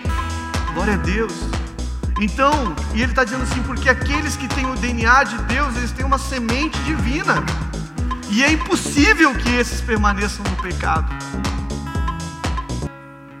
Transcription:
0.05 analog synth bass E2, kick, closed hi-hat
0.18 high woodblock
0.30 open hi-hat
0.42 analog synth bass E2
0.55 analog synth bass E2, kick, clap, closed hi-hat
0.67 high woodblock
0.79 analog synth bass B1, open hi-hat
0.92 analog synth bass D2, closed hi-hat
1.04 kick, closed hi-hat
1.29 open hi-hat
1.41 analog synth bass A1, closed hi-hat
1.54 kick, clap, closed hi-hat
1.67 closed hi-hat
1.78 analog synth bass B1, open hi-hat
2.03 analog synth bass B1, kick, closed hi-hat
2.16 high woodblock
2.28 open hi-hat
2.40 analog synth bass B1
2.53 analog synth bass B1, kick, clap, closed hi-hat
2.65 high woodblock
2.77 analog synth bass D2, open hi-hat
2.90 analog synth bass C2, closed hi-hat
3.02 kick, closed hi-hat
3.27 open hi-hat
3.40 analog synth bass C2, closed hi-hat
3.52 kick, clap, closed hi-hat
3.64 kick, closed hi-hat
3.77 analog synth bass D2, open hi-hat
4.01 analog synth bass E2, kick, closed hi-hat
4.14 high woodblock
4.26 open hi-hat
4.39 analog synth bass E2
4.51 analog synth bass E2, kick, clap, closed hi-hat
4.64 high woodblock
4.76 analog synth bass B1, open hi-hat
4.89 analog synth bass D2, closed hi-hat
5.01 kick, closed hi-hat
5.25 open hi-hat
5.38 analog synth bass A1, closed hi-hat
5.50 kick, clap, closed hi-hat
5.63 closed hi-hat
5.75 analog synth bass B1, open hi-hat
6.00 analog synth bass B1, kick, closed hi-hat
6.12 high woodblock
6.24 open hi-hat
6.37 analog synth bass B1, closed hi-hat
6.50 analog synth bass B1, kick, clap, closed hi-hat
6.62 closed hi-hat, high woodblock
6.74 analog synth bass D2, clap, open hi-hat
6.87 analog synth bass C2, closed hi-hat
6.99 kick, closed hi-hat
7.12 open hi-hat
7.24 open hi-hat
7.36 analog synth bass C2, closed hi-hat, high woodblock
7.48 kick, clap, closed hi-hat
7.61 kick, closed hi-hat
7.73 analog synth bass A1, open hi-hat
7.86 closed hi-hat
7.98 analog synth bass E2, kick, closed hi-hat
8.11 high woodblock
8.23 open hi-hat
8.36 analog synth bass E2
8.48 analog synth bass E2, kick, clap, closed hi-hat
8.60 high woodblock
8.72 analog synth bass B1, open hi-hat
8.85 analog synth bass D2, closed hi-hat
8.97 kick, closed hi-hat
9.22 open hi-hat
9.35 analog synth bass A1, closed hi-hat
9.47 kick, clap, closed hi-hat
9.60 closed hi-hat
9.72 analog synth bass B1, open hi-hat
9.96 analog synth bass B1, kick, closed hi-hat
10.09 high woodblock
10.21 open hi-hat
10.34 analog synth bass B1
10.46 analog synth bass B1, kick, clap, closed hi-hat
10.59 high woodblock
10.71 analog synth bass D2, open hi-hat
10.84 analog synth bass C2, closed hi-hat
10.96 kick, closed hi-hat
11.20 open hi-hat
11.33 analog synth bass C2, closed hi-hat
11.45 kick, clap, closed hi-hat
11.58 kick, closed hi-hat
11.70 analog synth bass D2, open hi-hat
11.95 analog synth bass E2, kick, closed hi-hat
12.08 high woodblock
12.20 open hi-hat
12.33 analog synth bass E2
12.45 analog synth bass E2, kick, clap, closed hi-hat
12.57 high woodblock
12.69 analog synth bass B1, open hi-hat
12.82 analog synth bass D2, closed hi-hat

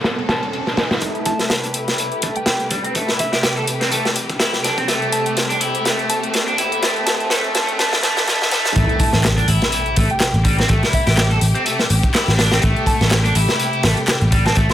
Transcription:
Already playing: string section C3 A3 B3 A4, riser
0.04 snare, closed hi-hat
0.18 closed hi-hat
0.29 synth bell A5, snare, closed hi-hat
0.43 closed hi-hat
0.53 closed hi-hat
0.67 snare, closed hi-hat
0.77 snare, closed hi-hat
0.91 snare, closed hi-hat
1.02 string section C3 A3 G4 B4, overdriven electric guitar A3, kick, closed hi-hat, riser
1.15 closed hi-hat
1.25 synth bell A5, kick, closed hi-hat
1.39 snare, closed hi-hat
1.50 snare, closed hi-hat
1.64 overdriven electric guitar D4, closed hi-hat
1.74 overdriven electric guitar E4, closed hi-hat
1.88 snare, closed hi-hat
1.98 closed hi-hat
2.12 closed hi-hat
2.22 overdriven electric guitar A3, kick, closed hi-hat
2.36 synth bell G5, closed hi-hat
2.46 synth bell G5, snare, closed hi-hat
2.60 closed hi-hat
2.71 overdriven electric guitar G3, kick, closed hi-hat
2.84 overdriven electric guitar C4, closed hi-hat
2.95 overdriven electric guitar A3, kick, closed hi-hat
3.08 overdriven electric guitar E4, snare, closed hi-hat
3.19 synth bell E5, kick, closed hi-hat
3.33 overdriven electric guitar G4, synth bell E5, snare, closed hi-hat
3.43 overdriven electric guitar G4, snare, closed hi-hat
3.57 overdriven electric guitar A4, closed hi-hat
3.67 closed hi-hat
3.81 overdriven electric guitar C4, snare, closed hi-hat
3.92 overdriven electric guitar A3, closed hi-hat
4.05 snare, closed hi-hat
4.16 closed hi-hat
4.29 kick, closed hi-hat
4.40 overdriven electric guitar E4, snare, closed hi-hat
4.53 snare, closed hi-hat
4.64 overdriven electric guitar D4, snare, closed hi-hat
4.78 overdriven electric guitar C4, kick, closed hi-hat
4.88 overdriven electric guitar A3, string section C4, snare, closed hi-hat
5.02 closed hi-hat
5.12 synth bell A5, closed hi-hat
5.26 closed hi-hat
5.37 snare, closed hi-hat
5.50 overdriven electric guitar D4, closed hi-hat
5.61 overdriven electric guitar E4, closed hi-hat
5.75 closed hi-hat
5.85 overdriven electric guitar A3, snare, closed hi-hat
5.99 closed hi-hat
6.10 synth bell A5, closed hi-hat
6.23 closed hi-hat
6.34 snare, closed hi-hat
6.48 overdriven electric guitar D4, closed hi-hat
6.58 overdriven electric guitar E4, closed hi-hat
6.72 closed hi-hat
6.82 overdriven electric guitar A3, snare, closed hi-hat
6.96 closed hi-hat
7.06 synth bell A5, snare, closed hi-hat
7.20 closed hi-hat
7.30 overdriven electric guitar A3, snare, closed hi-hat
7.44 closed hi-hat
7.55 synth bell A5, snare, closed hi-hat
7.69 closed hi-hat
7.79 overdriven electric guitar A3, synth bell A5, snare, closed hi-hat
7.93 snare, closed hi-hat
8.03 overdriven electric guitar A3, synth bell A5, snare, closed hi-hat
8.17 snare, closed hi-hat
8.27 overdriven electric guitar A3, synth bell A5, snare, closed hi-hat
8.41 snare, closed hi-hat
8.51 overdriven electric guitar A3, synth bell A5, snare, closed hi-hat
8.65 snare, closed hi-hat
8.75 picked electric bass A1, string section C3 A3 G4, overdriven electric guitar A3, kick, closed hi-hat, impact
8.89 closed hi-hat
8.99 synth bell A5, kick, closed hi-hat, open hi-hat
9.13 picked electric bass A1, snare, closed hi-hat
9.24 snare, clap, closed hi-hat
9.38 overdriven electric guitar D4, closed hi-hat
9.48 picked electric bass A1, overdriven electric guitar E4, closed hi-hat, open hi-hat
9.62 snare, closed hi-hat
9.72 closed hi-hat
9.86 closed hi-hat
9.96 picked electric bass A1, overdriven electric guitar A3, kick, closed hi-hat, open hi-hat
10.10 synth bell G5, closed hi-hat
10.20 synth bell G5, snare, clap, closed hi-hat
10.34 picked electric bass A1, closed hi-hat
10.45 overdriven electric guitar G3, kick, closed hi-hat, open hi-hat
10.59 overdriven electric guitar C4, snare, closed hi-hat
10.69 picked electric bass A1, overdriven electric guitar A3, kick, closed hi-hat
10.83 overdriven electric guitar E4, snare, closed hi-hat
10.93 synth bell E5, kick, closed hi-hat, open hi-hat
11.07 picked electric bass A1, overdriven electric guitar G4, synth bell E5, snare, open hi-hat
11.17 overdriven electric guitar G4, snare, clap, closed hi-hat
11.31 overdriven electric guitar A4, closed hi-hat
11.41 picked electric bass A1, closed hi-hat, open hi-hat
11.55 overdriven electric guitar C4, closed hi-hat
11.66 overdriven electric guitar A3, closed hi-hat
11.79 snare, closed hi-hat
11.90 picked electric bass A1, closed hi-hat, open hi-hat
12.03 kick, closed hi-hat
12.14 overdriven electric guitar E4, snare, clap, closed hi-hat
12.28 picked electric bass A1, snare, closed hi-hat
12.39 overdriven electric guitar D4, snare, closed hi-hat, open hi-hat
12.52 overdriven electric guitar C4, snare, closed hi-hat
12.62 picked electric bass A1, overdriven electric guitar A3, kick, closed hi-hat
12.76 closed hi-hat
12.86 synth bell A5, kick, closed hi-hat, open hi-hat
13.01 picked electric bass A1, snare, closed hi-hat
13.10 snare, clap, closed hi-hat
13.25 overdriven electric guitar D4, closed hi-hat
13.35 picked electric bass A1, overdriven electric guitar E4, closed hi-hat, open hi-hat
13.49 snare, closed hi-hat
13.59 closed hi-hat
13.73 closed hi-hat
13.83 picked electric bass A1, overdriven electric guitar A3, snare, closed hi-hat, open hi-hat
13.97 closed hi-hat
14.08 snare, clap, closed hi-hat
14.22 picked electric bass A1, closed hi-hat
14.32 overdriven electric guitar G3, kick, closed hi-hat, open hi-hat
14.46 overdriven electric guitar C4, synth bell A5, snare, closed hi-hat
14.55 picked electric bass A1, overdriven electric guitar A3, kick, closed hi-hat
14.69 overdriven electric guitar E4, snare, closed hi-hat

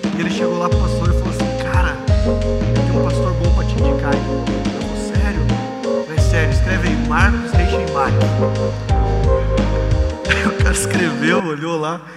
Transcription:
Already playing: reed electric piano G#3 G4 A#4 C5
0.03 snare, ride
0.12 snare, ride
0.22 snare, ride
0.30 snare, ride
0.34 reed electric piano A#3 G#4, ride
0.39 reed electric piano C5
0.72 upright bass A#1, clean electric guitar G#3, synth texture A#3 A#4, kick, ride
1.05 kick, ride
1.25 snare
1.39 clean electric guitar C4, felt piano C5, snare, ride
1.59 ride
1.74 upright bass G#1, kick, ride
2.07 upright bass F1, clean electric guitar G#3, felt piano D#5, kick, open hi-hat
2.26 reed electric piano A#3 G#4 C5
2.42 ride
2.61 upright bass A#1, snare
2.76 clean electric guitar C#4, felt piano C#5, snare, ride
2.94 reed electric piano A#3 G#4 C5 C#5
3.10 felt piano C5, ride
3.44 upright bass A#1, clean electric guitar G#3, kick, ride
3.76 reed electric piano A#3 G#4, kick, ride
3.81 reed electric piano C#4 C5
4.12 clean electric guitar F4, snare, ride
4.47 upright bass G#1, snare, ride
4.65 snare, ride
4.81 upright bass F1, clean electric guitar G#3, ride
5.15 kick, ride
5.35 upright bass A#1
5.49 clean electric guitar C4, snare, ride
5.82 reed electric piano A#3 G#4 C5 C#5, ride
6.17 upright bass G#1, clean electric guitar G3, felt piano D#5, kick, ride
6.52 kick, ride
6.71 snare
6.86 clean electric guitar A#3, snare, ride
7.05 ride
7.20 upright bass D#2, kick, ride
7.53 upright bass D#2, clean electric guitar G3, felt piano F5, kick, open hi-hat
7.72 reed electric piano G4 A#4 C5
7.88 ride
8.06 upright bass G#1, snare
8.21 clean electric guitar C4, felt piano D#5, snare, ride
8.39 reed electric piano G#3 G4 A#4 C5
8.55 ride
8.89 upright bass G#1, clean electric guitar G3, felt piano G5, kick, ride
9.23 reed electric piano G4 A#4, kick, ride
9.28 reed electric piano C5
9.57 clean electric guitar D#4, snare, ride
9.91 upright bass D#2, kick, ride
10.10 ride
10.25 upright bass D#2, clean electric guitar G3, ride
10.44 snare
10.59 kick, ride
10.79 upright bass G#1
10.94 clean electric guitar A#3, snare, ride
11.25 reed electric piano A#3 G#4, ride
11.29 reed electric piano C5

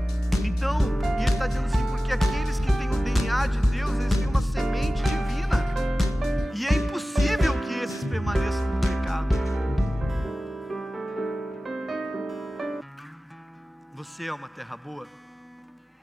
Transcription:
Already playing: analog synth bass A#1, grand piano A#3 C4 D4 D#4 F4 D5 D#5 F5
0.09 closed hi-hat, tambourine
0.22 closed hi-hat
0.33 kick, snare, clap, closed hi-hat, tambourine
0.46 floor tom
0.57 closed hi-hat, tambourine
0.70 floor tom, tambourine
0.80 analog synth bass F1, grand piano G3 A3 D4, kick, closed hi-hat, tambourine
1.03 grand piano F4 F5, closed hi-hat, floor tom, tambourine
1.17 analog synth bass F1, tambourine
1.27 kick, snare, clap, closed hi-hat, tambourine
1.50 closed hi-hat, floor tom, tambourine
1.73 analog synth bass F1, grand piano A4 A5, kick, closed hi-hat, tambourine
1.87 closed hi-hat, tambourine
1.97 closed hi-hat, tambourine
2.11 closed hi-hat
2.21 grand piano A4 A5, kick, snare, clap, closed hi-hat, tambourine
2.35 floor tom
2.45 closed hi-hat, tambourine
2.58 floor tom, tambourine
2.67 analog synth bass G1, grand piano G4 G5, kick, closed hi-hat, tambourine
2.91 grand piano G3 A#3 D4, closed hi-hat, floor tom, tambourine
3.06 analog synth bass G1, tambourine
3.15 kick, snare, clap, closed hi-hat, tambourine
3.39 closed hi-hat, floor tom, tambourine
3.54 tambourine
3.63 analog synth bass G1, kick, closed hi-hat, tambourine
3.76 closed hi-hat
3.86 grand piano G3 A#3 D4, closed hi-hat, tambourine
4.00 closed hi-hat
4.11 kick, snare, clap, closed hi-hat, tambourine
4.25 floor tom
4.34 analog synth bass F1, kick, closed hi-hat, tambourine
4.48 floor tom
4.57 grand piano G3 A3 D4 F4 F5, closed hi-hat, tambourine
4.82 closed hi-hat, floor tom, tambourine
4.94 analog synth bass F1, tambourine
5.04 grand piano G4 G5, kick, snare, clap, closed hi-hat, tambourine
5.29 closed hi-hat, tambourine
5.43 tambourine
5.51 analog synth bass F1, grand piano F4 F5, kick, closed hi-hat, tambourine
5.66 tambourine
5.76 grand piano C4 C5, closed hi-hat, tambourine
6.00 kick, snare, clap, closed hi-hat, tambourine
6.13 floor tom
6.21 grand piano D4 D5, closed hi-hat, tambourine
6.37 floor tom, tambourine
6.69 analog synth bass A#1, grand piano D4 D5, kick, snare, crash
7.16 analog synth bass A#1, grand piano D4 D5, kick, snare
7.39 analog synth bass C2, grand piano G3 C4 E4 E5, kick, snare, crash
7.88 snare
8.02 high tom
8.12 mid tom
8.25 floor tom
8.35 analog synth bass C2, grand piano C3 G3 C4 E4 G4, kick, closed hi-hat
8.59 closed hi-hat
8.72 analog synth bass C2
8.83 grand piano G3 C4 E4 G4, kick, snare, clap, closed hi-hat
9.07 analog synth bass G1, closed hi-hat
9.30 analog synth bass C2, grand piano G3 C4 E4 A4, kick, snare
9.44 snare
9.54 grand piano A#4 G5
9.68 high tom
9.78 analog synth bass G1, grand piano G4 E5, kick, mid tom
10.01 analog synth bass G1, grand piano E4 C5, floor tom
10.15 floor tom
10.24 grand piano G3 A3 D#4
10.70 grand piano G3 G4
10.94 grand piano A3 A4
11.16 grand piano G3 A3 D#4 A4
11.65 grand piano C4 C5
11.88 grand piano D#4 D#5
12.14 grand piano G3 A3 D#4
12.59 grand piano D4 D5

